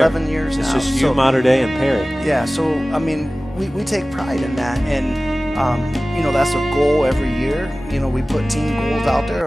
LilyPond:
<<
  \new Staff \with { instrumentName = "Cello" } { \time 6/8 \key des \major \tempo 4. = 51 des'4. ees'4. | des'4 r8 des'4. | ees'4. f'4. | ees'4 r8 bes4. | }
  \new Staff \with { instrumentName = "Clean electric guitar" } { \time 6/8 \key des \major <ges, des ges bes des' ges'>8 <ges bes des' ges'>8 <ges bes des' ges'>8 <ges, des ges bes des' ges'>8 <ges bes des' ges'>8 <ges bes des' ges'>8 | <ges, des ges bes des' ges'>8 <ges bes des' ges'>8 <ges bes des' ges'>8 <ges, des ges bes des' ges'>8 <ges bes des' ges'>8 <ges bes des' ges'>8 | <f aes des' f'>8 <aes des' f'>8 <f aes des' f'>8 <f aes des' f'>8 <f aes des' f'>8 <aes des'>8 | <f aes des' f'>8 <aes des' f'>8 <f aes des' f'>8 <f aes des' f'>8 <f aes des' f'>8 <aes des' f'>8 | }
  \new Staff \with { instrumentName = "Steel-string acoustic guitar" } { \clef bass \time 6/8 \key des \major <ges, des'>16 ges16 bes16 ges16 bes16 ges16 <ges, des'>16 ges16 bes16 ges16 bes16 ges16 | <ges, des'>16 ges16 bes16 ges16 bes16 ges16 <ges, des'>16 ges16 bes16 ges16 bes16 ges16 | <f f'>16 aes16 des'16 aes16 des'16 aes16 <f f'>16 aes16 des'16 aes16 des'16 aes16 | <f f'>16 aes16 des'16 aes16 des'16 aes16 <f f'>16 aes16 des'16 aes16 des'16 aes16 | }
  \new Staff \with { instrumentName = "Upright bass" } { \clef bass \time 6/8 \key des \major ges,,4 ges,,8 des,4. | ges,,4 ges,,8 des,4. | f,,4 f,,8 aes,,4. | f,,4 f,,8 aes,,4. | }
  \new DrumStaff \with { instrumentName = "Drums" } \drummode { \time 6/8 r4. r4. | r4. sn16 sn8 sn16 sn16 sn16 | <hh bd>8 hh8 hh8 <hh sn>8 hh8 hh8 | <hh bd>8 hh8 hh8 <hh sn>8 hh8 <hh bd>8 | }
>>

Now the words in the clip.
Eleven years now. It's now. just you, So- Mater Dei, and Perry. yeah, so I mean, we, we take pride in that, and um, you know that's a goal every year. You know, we put team goals out there.